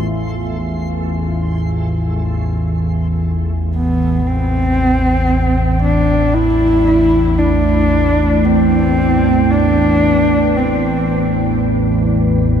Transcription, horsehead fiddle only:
3.75 B3
4.27 C4
5.83 D4
6.34 E4
7.39 D4
8.45 C4
9.51 D4
10.57 C4

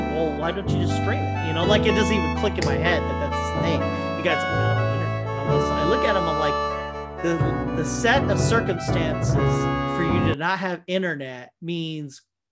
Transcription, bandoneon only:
Already playing: E5 G5
0.41 D5 F#5
0.89 E5 G5
1.35 F#5 A5
1.62 E5 B5
1.88 A5 C#6
2.36 G5 B5
2.84 A4 C#5
3.30 A4 D5
3.79 C#5 E5
4.27 C#5 F#5
4.76 C#5 E5
5.25 A4 C#5
5.48 A4 D5
6.70 C#5 E5
6.93 A4 D5
7.17 F#4 C#5
7.66 B4 D5
8.15 C#5 E5
8.23 D5
8.31 B4 E5
8.65 E5 F#5 G5
8.77 E5 G5
8.88 D5 F#5
9.12 C#5 E5
9.37 G#4 C#5

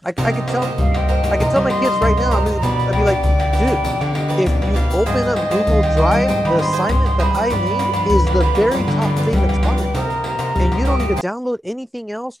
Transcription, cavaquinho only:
0.18 D#4 A#4 C5 D#5
0.48 D#4 A#4 C5 D#5
0.62 D#4 A#4 C5 D#5
0.94 A#4 C5 D#5
1.08 D#4 A#4 C5 D#5
1.40 D#4 A#4 C5 D#5
1.56 A#4 C5 D#5
1.70 D#4 A#4 C5 D#5
1.85 D#4 A#4 C5 D#5
2.17 A#4 C5 D#5
2.31 D#4 A#4 C5 D#5
2.47 A#4 C5 D#5
2.62 D4 G4 B4 D5
2.91 D4 G4 B4 D5
3.06 D4 G4 B4 D5
3.39 G4 B4 D5
3.53 D4 G4 B4 D5
3.84 D4 G4 B4 D5
4.00 G4 B4 D5
4.13 D4 G4 B4 D5
4.28 D4 G4 B4 D5
4.61 G4 B4 D5
4.73 D4 G4 B4 D5
4.88 G4 B4 D5
5.06 G#4 C5 D#5 G5
5.35 G#4 C5 D#5 G5
5.51 G#4 C5 D#5 G5
5.84 C5 D#5 G5
5.97 G#4 C5 D#5 G5
6.28 G#4 C5 D#5 G5
6.44 C5 D#5 G5
6.59 G#4 C5 D#5 G5
6.73 G#4 C5 D#5 G5
7.05 C5 D#5 G5
7.19 G#4 C5 D#5 G5
7.34 C5 D#5 G5
7.51 F4 G4 B4 D5
7.81 F4 G4 B4 D5
7.96 F4 G4 B4 D5
8.28 G4 B4 D5
8.42 F4 G4 B4 D5
8.73 F4 G4 B4 D5
8.89 G4 B4 D5
9.03 F4 G4 B4 D5
9.18 F4 G4 B4 D5
9.50 G4 B4 D5
9.63 F4 G4 B4 D5
9.79 G4 B4 D5
9.94 D#4 A#4 C5 D#5
10.25 D#4 A#4 C5 D#5
10.39 D#4 A#4 C5 D#5
10.72 A#4 C5 D#5
10.85 D#4 A#4 C5 D#5
11.16 G4 C5 D#5 G#5

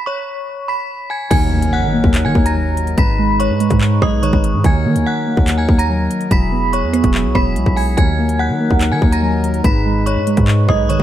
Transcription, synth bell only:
0.06 C#5 C#6
0.68 B5 B6
1.10 G#5 G#6
1.31 G#5 G#6
1.73 F#5 F#6
2.25 G#5 G#6
2.46 A#5 A#6
2.98 B5 B6
3.40 C#5 C#6
4.02 D#5 D#6
4.23 C#5 C#6
4.65 G#5 G#6
5.06 F#5 F#6
5.58 G#5 G#6
5.79 A#5 A#6
6.31 B5 B6
6.73 C#5 C#6
7.35 B5 B6
7.77 G#5 G#6
7.97 G#5 G#6
8.39 F#5 F#6
8.92 G#5 G#6
9.12 A#5 A#6
9.64 B5 B6
10.06 C#5 C#6
10.69 D#5 D#6
10.89 C#5 C#6

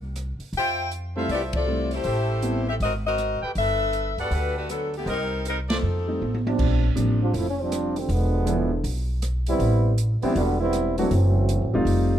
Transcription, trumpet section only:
1.15 F4 A4 C5 E5
2.04 G4 A4 C5 E5
3.42 G4 A4 B4 G5
4.19 G4 A4 B4 F#5
5.06 G4 A#4 C5 D#5
5.68 F4 A4 C5 D5

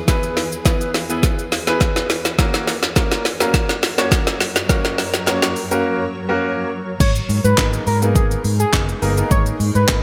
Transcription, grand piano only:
0.08 B3 E4 G#4 B4
0.65 B3 E4 G#4 B4
1.10 B3 E4 G#4 B4
1.67 B3 E4 G#4 B4
2.39 A#3 C#4 F#4 A#4
2.96 A#3 C#4 F#4 A#4
3.40 A#3 C#4 F#4 A#4
3.98 A#3 C#4 F#4 C#5
4.69 A#3 C#4 F#4 A#4
5.27 A#3 C#4 F#4 C#5
5.71 A#3 C#4 F#4 A#4
6.29 A#3 C#4 F#4 A#4
7.58 A#3 B3 D#4 G#4 A#4
8.02 A#3 B3 D#4 G#4 A#4
8.73 A#3 B3 D#4 G#4 A#4
9.02 A#3 B3 D#4 G#4 A#4
9.17 A#3 B3 D#4 G#4 A#4
9.89 A#3 B3 D#4 G#4 A#4

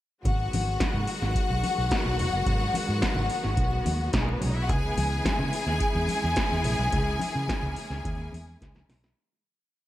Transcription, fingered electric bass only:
0.25 G#1
0.53 G#1
0.81 muted fingered electric bass stroke
0.94 G#2
1.22 G#1
1.50 B1
1.78 B1
2.06 B1
2.20 E1
2.33 F#1
2.46 G#1
2.89 G#2
3.17 G#1
3.45 G#1
3.57 B1
3.86 D#2
4.13 B1
4.41 B1
4.69 C#2
4.97 C#2
5.25 muted fingered electric bass stroke
5.39 C#3
5.67 D#2
5.95 E2
6.24 E2
6.52 E2
6.65 A#1
6.79 B1
6.93 C#2
7.35 C#3
7.63 C#2
7.90 C#2
8.05 D#2
8.33 E2
8.61 C#2
8.89 B1

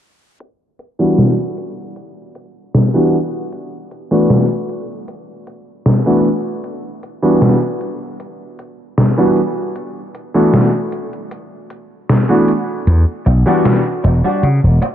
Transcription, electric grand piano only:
0.99 E3 G3 B3 D4 F#4
2.94 E3 G3 B3 D4 F#4
4.11 E3 A3 B3 D4 F#4
6.06 E3 A3 B3 D4 F#4
7.22 E3 G3 B3 D4 F#4
9.17 E3 G3 B3 D4 F#4
10.34 E3 A3 B3 D4 F#4
12.29 E3 A3 B3 D4 F#4
13.46 E3 G3 B3 D4 F#4

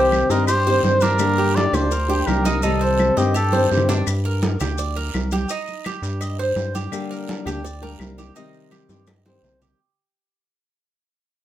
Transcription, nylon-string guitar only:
Already playing: C3 D#3 G3 C4 G4
0.30 D#3 G3 C4 G4
0.48 muted nylon-string guitar stroke
0.67 D#3 G3 C4 G4
0.84 D#3 G3 C4 G4
1.18 D3 G3 A#3 D4 G4
1.73 G3 A#3 D4 G4
1.91 muted nylon-string guitar stroke
2.08 G3 A#3 D4 G4
2.27 G3 A#3 D4 G4
2.64 C3 D#3 G3 C4 G4
3.16 D#3 G3 C4 G4
3.35 muted nylon-string guitar stroke
3.53 D#3 G3 C4 G4
3.70 D#3 G3 C4 G4
6.91 D3 G3 A#3 D4 G4
7.45 G3 A#3 D4 G4
7.64 muted nylon-string guitar stroke
7.82 G3 A#3 D4 G4
8.00 G3 A#3 D4 G4
8.36 C3 D#3 G3 C4 G4
8.89 D#3 G3 C4 G4
9.08 muted nylon-string guitar stroke
9.26 D#3 G3 C4 G4
9.43 D#3 G3 C4 G4

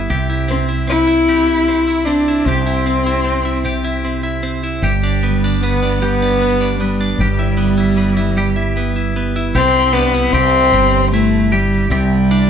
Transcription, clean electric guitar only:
Already playing: G3 B3 E4
0.10 C3 G4
0.30 E4
0.48 C4
0.69 E4
0.88 C4
1.07 E4
1.28 C3 G4
1.48 E4
1.68 C4
1.88 E4
2.07 C4
2.28 E4
2.47 C3 G4
2.66 E4
2.86 C4
3.06 E4
3.24 C4
3.45 E4
3.65 C3 G4
3.84 E4
4.04 C4
4.23 E4
4.43 C4
4.63 E4
4.83 G3 G4
5.03 D4
5.23 B3
5.44 D4
5.63 B3
5.82 D4
6.02 G3 G4
6.22 D4
6.42 B3
6.61 D4
6.81 B3
7.01 D4
7.20 G3 G4
7.39 E4
7.57 B3
7.78 E4
7.97 B3
8.17 E4
8.37 G3 G4
8.56 E4
8.77 B3
8.96 E4
9.16 B3
9.36 E4
9.55 C3 G4
9.95 D4
10.14 E4
10.34 G4
10.73 G3
11.14 E4
11.52 G4
11.91 C3 G4
12.31 D4

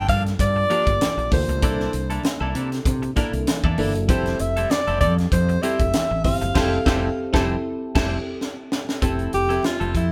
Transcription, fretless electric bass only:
0.09 G2
0.39 G2
0.87 G1
1.17 A#1
1.32 D2
1.48 C#2
1.63 C2
1.94 C2
2.41 C2
2.55 C3
2.86 C3
3.33 C2
3.64 E2
3.78 G1
3.95 F#1
4.09 F1
4.40 F1
4.87 F1
5.01 F2
5.32 F2
5.80 F1
6.11 A1
6.25 G1
6.42 F#1
6.55 F1
6.86 F1
7.34 F1
7.95 F1
9.02 F1
9.34 F1
9.81 F1
9.95 F2

